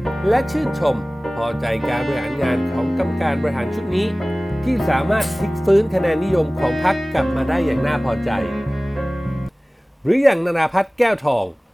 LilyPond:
<<
  \new Staff \with { instrumentName = "Grand piano" } { \time 4/4 \key f \minor \tempo 4 = 101 <d' g' bes'>8 <d' g' bes'>8 <d' g' bes'>4 <d' g' bes'>4 <d' g' bes'>4 | <ees' f' aes'>8 <ees' f' aes'>8 <ees' f' g'>4 <ees' f' aes'>4 <ees' f' aes'>4 | <ees' f' g'>8 <ees' f' g'>8 <ees' f' g'>4 <ees' f' g'>4 <ees' f' g'>4 | <des' f' c''>8 <des' f' ees''>8 <des' f' c''>4 <des' f' c''>4 <des' f' c''>4 | }
  \new Staff \with { instrumentName = "Grand piano" } { \clef bass \time 4/4 \key f \minor d4. r2 r8 | r1 | ees4. r2 r8 | des4. r2 r8 | }
  \new Staff \with { instrumentName = "Cello" } { \time 4/4 \key f \minor f2 r4 d'4 | c'8 c'8 bes4 aes8 aes8 f4 | f2 r4 ees'4 | c'8 c'8 bes4 aes8 aes8 f4 | }
  \new Staff \with { instrumentName = "Picked electric bass" } { \clef bass \time 4/4 \key f \minor d,4 d,4. d,4. | f,4 f,4. f,4 des,8 | ees,4 ees,4. ees,4. | des,4 des,4. des,4 c,8 | }
>>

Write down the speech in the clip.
และชื่นชมพอใจการบริหารงานของกรรมการบริหารชุดนี้ที่สามารถพลิกฟื้นคะแนนนิยมของพักกลับมาได้อย่างน่าพอใจหรืออย่างนานาพัฒน์แก้วทอง